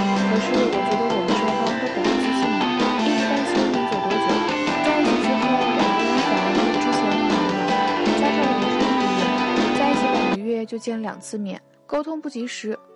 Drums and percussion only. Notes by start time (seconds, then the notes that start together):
0.16 hi-hat pedal, ride
0.36 ride
0.54 snare, ride
0.73 kick, ride
0.91 kick, ride
1.10 kick, ride
1.28 snare, ride
1.48 kick, open hi-hat, ride
1.67 kick, hi-hat pedal, ride
1.86 ride
2.04 snare, ride
2.24 ride
2.42 kick, ride
2.61 kick, ride
2.79 snare, ride
2.99 open hi-hat, ride
3.18 hi-hat pedal, ride
3.37 ride
3.55 snare, ride
3.74 kick, ride
3.92 kick, ride
4.11 kick, ride
4.29 snare, ride
4.49 kick, open hi-hat, ride
4.67 kick, hi-hat pedal, ride
4.87 ride
5.05 snare, ride
5.24 ride
5.42 kick, ride
5.61 kick, ride
5.79 snare, ride
5.99 open hi-hat, ride
6.18 hi-hat pedal, ride
6.37 ride
6.55 snare, ride
6.74 kick, ride
6.92 kick, ride
7.12 kick, ride
7.30 snare, ride
7.49 kick, crash
7.68 hi-hat pedal, ride
7.87 ride
8.05 snare, ride
8.25 ride
8.43 kick, ride
8.62 kick, ride
8.80 snare, ride
9.00 open hi-hat, ride
9.18 hi-hat pedal, ride
9.38 ride
9.56 snare, ride
9.75 kick, ride
9.94 kick, snare
10.13 snare
10.32 snare